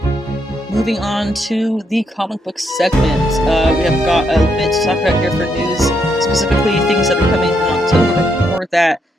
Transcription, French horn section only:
0.03 F3 C#4
2.69 B4
2.92 A4
3.66 G4
4.37 G#4
5.08 D#4
5.54 B4
5.80 A#4
6.51 G#4
7.23 A4
7.95 F4

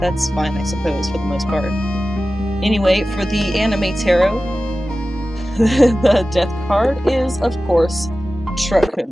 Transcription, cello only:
0.08 D#4
0.77 G4
1.12 F4
1.49 D#4
1.82 F4
2.16 G4
2.84 G#4
3.53 D#4
4.20 F4
4.54 D#4
4.87 C#4
5.23 D#4
5.60 F4
6.32 F4
6.69 D#4
7.04 F4
7.39 G4
7.75 F4
8.11 D#4

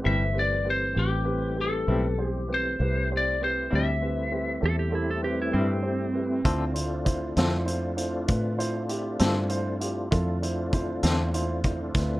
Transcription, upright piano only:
0.02 C4 G4 B4
0.33 C4 G4 B4
0.64 C4 G4 B4
0.94 C4 G4 B4
1.25 C4 G4 B4
1.55 C4 G4 B4
1.86 C4 G4 B4
2.18 C4 G4 C5
2.48 C4 G4 B4
2.80 C4 G4 B4
3.11 C4 G4 C5
3.41 C4 G4 B4
3.72 C4 G4 C5
4.01 C4 G4 B4
4.31 C4 G4 B4
4.61 C4 G4 A4
4.91 C4 G4 A4
5.22 C4 G4 B4
5.52 C4 G4 B4
5.83 C4 G4 C5
6.13 C4 G4 B4
6.44 E4 F4 C5
6.74 E4 F4 C5
7.05 E4 F4 C5
7.36 E4 F4 C5
7.65 E4 F4 C5
7.97 E4 F4 C5
8.27 E4 F4 B4
8.58 E4 F4 C5
8.89 E4 F4 G4
9.18 E4 F4 C5
9.49 E4 F4 C5
9.79 E4 F4 G4
10.11 E4 F4 A4
10.42 E4 F4 C5
10.72 E4 F4 C5
11.03 E4 F4 C5
11.34 E4 F4 C5
11.64 E4 F4 C5
11.94 E4 F4 B4

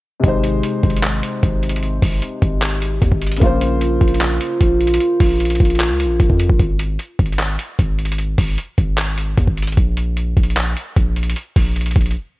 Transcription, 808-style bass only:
0.24 G#1
0.83 G#1
1.43 G#1
2.02 G#1
2.42 G#1
3.02 D#2
3.12 G#1
3.42 A#1
4.01 A#1
4.61 A#1
5.20 A#1
5.60 A#1
5.90 C#2
6.05 A#1
6.20 A#1
6.30 F2
6.49 A#1
6.59 G#1
7.19 G#1
7.79 G#1
8.38 G#1
8.78 G#1
9.38 D#2
9.47 G#1
9.77 A#1
10.37 A#1
10.97 A#1
11.56 A#1
11.96 A#1

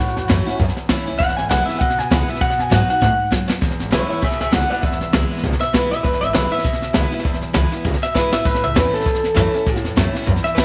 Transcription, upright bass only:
0.00 A1
0.16 E2
0.29 F#2
0.47 muted upright bass stroke
0.59 F#2
0.77 muted upright bass stroke
0.89 F#2
1.07 C#2
1.20 E1
1.37 G#1
1.50 B1
1.68 muted upright bass stroke
1.81 C#2
1.98 C#2
2.11 C#2
2.28 muted upright bass stroke
2.41 B1
2.58 F#2
2.72 G#2
2.88 muted upright bass stroke
3.02 A2
3.19 muted upright bass stroke
3.31 G#2
3.49 E2
3.62 E1
3.79 G#1
3.92 B1
4.09 muted upright bass stroke
4.22 C#2
4.40 C#2
4.53 C#2
4.70 muted upright bass stroke
4.83 E1
5.00 B1
5.13 C#2
5.30 muted upright bass stroke
5.43 C#2
5.61 muted upright bass stroke
5.74 C#2
5.91 A1
6.04 E1
6.21 G#1
6.34 B1
6.51 muted upright bass stroke
6.65 C#2
6.81 C#2
6.95 C#2
7.11 muted upright bass stroke
7.24 E1
7.41 B1
7.54 C#2
7.72 muted upright bass stroke
7.85 C#2
8.02 muted upright bass stroke
8.15 C#2
8.32 A1
8.45 A1
8.62 C#2
8.76 E2
8.93 muted upright bass stroke
9.06 F#2
9.23 F#2
9.36 F#2
9.53 muted upright bass stroke
9.66 A1
9.84 E2
9.97 F#2
10.14 muted upright bass stroke
10.27 F#2
10.44 muted upright bass stroke
10.57 F#2

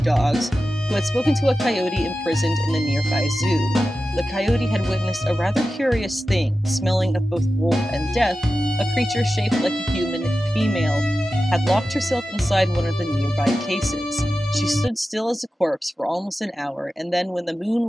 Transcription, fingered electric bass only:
0.00 A#1
0.53 G#1
1.24 G#1
2.32 G#1
2.87 G#1
3.40 G#1
3.95 C2
4.48 G#1
5.21 G#1
6.28 G#1
6.82 G#1
7.36 G#1
7.90 C2
8.43 G#1
9.16 G#1
10.24 G#1
10.78 G#1
11.32 G#1
11.85 F#1
12.40 G#1
13.11 G#1
14.18 G#1
14.73 G#1

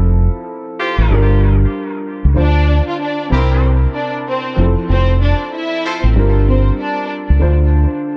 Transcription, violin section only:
2.38 D4 D5
2.88 F4 F5
3.01 D4 D5
3.31 C4 C5
3.94 D4 D5
4.28 C4 C5
4.90 C4 C5
5.21 D4 D5
5.54 E4 E5
6.02 C4 C5
6.47 C4 C5
6.79 D4 D5

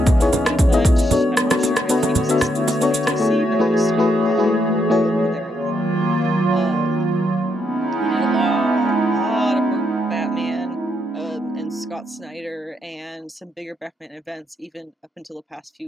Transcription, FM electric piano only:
Already playing: B3 D#4 E4 G#4 C#5 D#5 E5
0.20 B3 D#4 E4 G#4 C#5
0.72 B3 D#4 E4 G#4 D#5
1.11 B3 D4 F#4 A4 C#5
1.50 B3 D4 F#4 A4 C#5
1.89 B3 D4 F#4 A4 B4
2.29 B3 D4 F#4 A4 E5
2.81 B3 D4 F#4 A4 C#5
3.19 A3 E4 F#4 G#4 C#5
3.59 A3 E4 F#4 G#4 B4
3.98 A3 E4 F#4 G#4 B4
4.38 G#3 E4 F#4 G#4 B4
4.44 A3
4.89 A3 E4 F#4 G#4 C#5

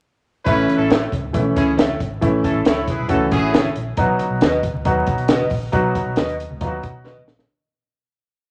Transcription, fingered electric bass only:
0.46 A1
0.78 A1
1.12 C#2
1.34 B1
1.57 C#2
2.00 G#1
2.22 A1
2.54 A1
2.65 C#2
2.99 B1
3.09 C#2
3.32 A1
3.76 A#1
3.97 B1
4.30 B1
4.41 D#2
4.74 C#2
4.85 D#2
5.07 B1
5.51 A#1
5.73 B1
6.06 B1
6.17 D#2
6.50 C#2
6.61 D#2
6.84 B1
7.27 A#1

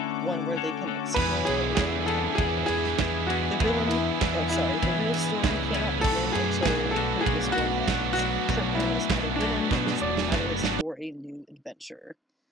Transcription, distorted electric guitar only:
1.16 E3 G#3 B3 E4
1.77 E3 G#3 B3 E4
2.07 E3 G#3 B3 E4
2.38 E3 G#3 B3 E4
3.00 E3 G#3 B3 E4
3.30 E3 G#3 B3 E4
3.61 E3 G#3 B3 E4
4.22 E3 G#3 B3 E4
4.52 E3 G#3 B3 E4
4.82 E3 G#3 B3 E4
5.42 E3 G#3 B3 E4
5.74 E3 G#3 B3 E4
6.03 B2 F#3 B3 D4
6.65 B2 F#3 B3 D4
6.96 B2 F#3 B3 D4
7.25 B2 F#3 B3 D4
7.87 B2 F#3 B3 D4
8.17 B2 F#3 B3 D4
8.48 B2 F#3 B3 D4
9.10 B2 F#3 B3 D4
9.40 B2 F#3 B3 D4
9.71 B2 F#3 B3 D4
10.32 B2 F#3 B3 D4
10.63 B2 F#3 B3 D4

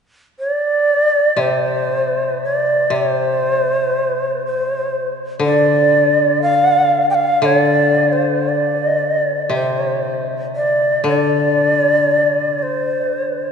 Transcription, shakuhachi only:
0.39 D5
1.41 C5
2.44 D5
2.95 C5
4.46 C5
5.45 D5
6.42 F5
7.10 G5
7.14 F5
7.45 C#5
7.58 D5
8.12 C5
8.49 D5
9.54 C5
10.56 D5
11.08 D5
12.59 C5 D5

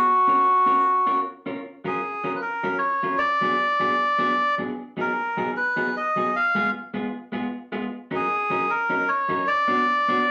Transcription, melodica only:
Already playing: F#4
1.87 G#4
2.36 B4
2.42 A#4
2.78 C#5
3.19 D5
5.01 A#4
5.57 B4
5.97 D#5
6.36 F5
8.16 G#4
8.70 A#4
9.08 C#5
9.47 D5

